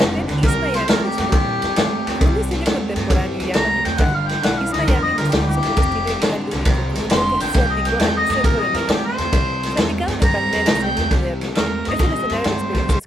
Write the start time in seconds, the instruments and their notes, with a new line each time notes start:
Already playing: harmonica F4
0.00 upright bass F1, clean electric guitar F2 D3, snare
0.28 upright bass D2, clean electric guitar F2 D3, snare, ride
0.43 upright bass C2, clean electric guitar C3 G3, harmonica A#4, kick, snare, ride
0.74 harmonica C5, snare, ride
0.88 upright bass E2, clean electric guitar C3 A3, harmonica A#4, snare, ride
1.04 harmonica G4
1.17 upright bass G2, clean electric guitar C3 A3, harmonica G4, snare, ride
1.32 upright bass A#2, clean electric guitar C3 G3, kick, ride
1.62 upright bass G2, snare, ride
1.76 upright bass G2, clean electric guitar C3 A3, snare, ride
2.06 upright bass E2, clean electric guitar C3 A3, snare, ride
2.21 upright bass C2, clean electric guitar C3 G3, kick, ride
2.51 snare, ride
2.65 clean electric guitar C3 A3, snare, ride
2.95 upright bass G2, clean electric guitar C3 A3, snare, ride
3.09 upright bass G2, clean electric guitar C3 G3, kick, ride
3.40 upright bass E2, snare, ride
3.54 upright bass C2, clean electric guitar C3 A3, harmonica A#5, snare, ride
3.84 upright bass E2, clean electric guitar C3 A3, harmonica G5, snare, ride
3.98 upright bass G1, clean electric guitar G2 D3, harmonica F#5, kick, ride
4.14 harmonica F5
4.27 harmonica G5, snare, ride
4.42 upright bass B1, clean electric guitar G2 E3, harmonica F#5, snare, ride
4.58 harmonica F5
4.72 upright bass D2, clean electric guitar G2 E3, harmonica D#5, snare, ride
4.87 upright bass F2, clean electric guitar G2 D3, harmonica A#4, kick, ride
5.02 harmonica D#5
5.17 upright bass D2, harmonica A#4, snare, ride
5.31 upright bass D2, clean electric guitar G2 E3, harmonica G4, snare, ride
5.48 harmonica G4
5.62 clean electric guitar G2 E3, snare, ride
5.77 upright bass F1, clean electric guitar F2 C3, kick, ride
6.07 snare, ride
6.21 clean electric guitar F2 D3, snare, ride
6.51 upright bass C2, clean electric guitar F2 D3, snare, ride
6.65 upright bass C2, clean electric guitar F2 C3, kick, snare, ride
6.95 upright bass A1, snare, ride
7.10 upright bass F1, clean electric guitar F2 D3, harmonica C6, snare, ride
7.40 upright bass A1, clean electric guitar F2 D3, harmonica G5, snare, ride
7.54 upright bass C2, clean electric guitar C3 G3, harmonica G5, kick, snare, ride
7.72 harmonica D#5
7.85 harmonica G5, snare, ride
7.98 upright bass E2, clean electric guitar C3 A3, harmonica G5, snare, ride
8.16 harmonica D#5
8.29 upright bass G2, clean electric guitar C3 A3, harmonica D#5, snare, ride
8.43 upright bass A#2, clean electric guitar C3 G3, harmonica A#4, kick, ride
8.60 harmonica D#5
8.73 upright bass G2, harmonica A#4, snare, ride
8.87 upright bass G2, clean electric guitar C3 A3, harmonica G4, snare, ride
9.05 harmonica C5
9.18 upright bass E2, clean electric guitar C3 A3, snare, ride
9.31 upright bass C2, clean electric guitar C3 G3, kick, ride
9.63 snare, ride
9.76 upright bass E2, clean electric guitar C3 A3, snare, ride
10.07 upright bass G2, clean electric guitar C3 A3, snare, ride
10.22 upright bass G2, clean electric guitar C3 G3, harmonica A#5, kick, ride
10.52 upright bass E2, snare, ride
10.66 upright bass C2, clean electric guitar C3 A3, snare, ride
10.82 harmonica G5
10.95 upright bass E2, clean electric guitar C3 A3, snare, ride
11.10 upright bass C2, clean electric guitar C3 G3, kick, snare, ride
11.41 snare, ride
11.54 upright bass E2, clean electric guitar C3 A3, harmonica A#4, snare, ride
11.85 upright bass G2, clean electric guitar C3 A3, harmonica D#5, snare, ride
11.99 upright bass A#2, clean electric guitar C3 G3, kick, snare, ride
12.30 upright bass G2, harmonica C5, snare, ride
12.43 upright bass G2, clean electric guitar C3 A3, snare, ride
12.72 upright bass E2, clean electric guitar C3 A3, kick, snare, ride
12.88 upright bass C2, clean electric guitar C3 G3, harmonica C5, kick, snare, ride